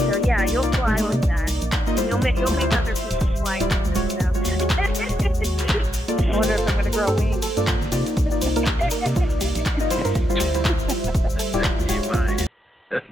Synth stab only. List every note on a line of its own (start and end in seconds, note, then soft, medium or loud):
0.00 0.34 A#3 medium
0.00 0.34 D#4 medium
0.00 0.35 F4 medium
0.00 0.35 D5 medium
0.38 0.59 A#3 medium
0.38 0.59 D#4 medium
0.38 0.59 F4 medium
0.38 0.60 D5 medium
0.63 0.72 A#3 medium
0.63 0.72 D#4 medium
0.63 0.72 F4 medium
0.63 0.72 D5 medium
1.87 1.95 A#3 loud
1.87 1.95 D#4 medium
1.87 1.96 F4 medium
1.87 1.96 D#5 loud
1.97 2.33 G3 loud
1.97 2.33 E4 medium
1.97 2.33 F4 medium
1.97 2.33 C5 loud
2.36 2.58 G3 loud
2.36 2.58 E4 medium
2.36 2.58 F4 medium
2.36 2.58 C5 loud
2.61 3.57 G3 medium
2.61 3.57 E4 medium
2.61 3.57 F4 medium
2.61 3.57 C5 medium
3.60 3.93 G3 medium
3.60 3.93 E4 medium
3.60 3.93 F4 medium
3.60 3.93 D5 loud
3.95 4.31 G#3 medium
3.95 4.31 F4 medium
3.95 4.31 F#4 medium
3.95 4.31 C#5 medium
4.34 4.56 G#3 medium
4.34 4.56 F4 medium
4.34 4.56 F#4 medium
4.34 4.56 C#5 medium
4.59 4.68 G#3 medium
4.59 4.69 F4 medium
4.59 4.69 F#4 medium
4.59 4.69 C#5 medium
6.08 6.29 A#3 medium
6.08 6.29 F4 medium
6.08 6.30 A4 medium
6.08 6.30 D5 medium
6.33 6.54 A#3 loud
6.33 6.54 F4 medium
6.33 6.54 A4 medium
6.33 6.54 C5 loud
6.57 7.53 A#3 medium
6.57 7.53 F4 medium
6.57 7.54 A4 medium
6.57 7.54 C5 medium
7.57 7.89 A#3 medium
7.57 7.90 F4 medium
7.57 7.90 A4 medium
7.57 7.90 D5 loud
7.92 8.28 A#3 medium
7.92 8.28 D#4 medium
7.92 8.28 F4 medium
7.92 8.28 D5 medium
8.31 8.53 A#3 medium
8.31 8.53 D#4 medium
8.31 8.53 F4 medium
8.31 8.53 D5 medium
8.56 8.65 A#3 medium
8.56 8.65 D#4 medium
8.56 8.65 F4 medium
8.56 8.66 D5 medium
9.80 9.89 A#3 medium
9.80 9.89 D#4 medium
9.80 9.89 F4 medium
9.80 9.89 D#5 loud
9.90 10.26 G3 medium
9.90 10.26 E4 medium
9.90 10.26 F4 medium
9.90 10.26 C5 loud
10.29 10.51 G3 loud
10.29 10.51 E4 medium
10.29 10.51 F4 medium
10.29 10.51 C5 loud
10.54 11.50 G3 medium
10.54 11.50 E4 medium
10.54 11.50 F4 medium
10.54 11.51 C5 medium
11.53 11.86 G3 medium
11.53 11.86 E4 medium
11.53 11.86 F4 medium
11.53 11.87 D5 loud
11.89 12.24 G#3 medium
11.89 12.25 F4 medium
11.89 12.25 F#4 medium
11.89 12.25 C#5 medium
12.28 12.47 G#3 medium
12.28 12.47 F4 medium
12.28 12.47 F#4 medium
12.28 12.47 C#5 medium